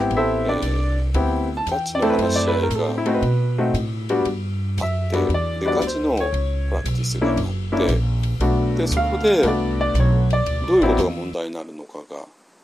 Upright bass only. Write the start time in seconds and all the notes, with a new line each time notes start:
0.10 A1
0.62 C2
1.14 D2
1.66 E2
2.18 F#2
2.69 A2
3.22 B2
3.74 A2
4.26 G2
4.77 F#2
5.29 E2
5.80 D2
6.32 C#2
6.84 B1
7.36 F#1
7.88 A#1
8.39 B1
8.91 D2
9.42 C2
9.94 B1
10.46 D2
10.63 C2
10.81 A1
10.98 E2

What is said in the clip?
えー、ガチの話し合いがあってでガチのプラクティスがあってでそこでどういうことが問題になるのかが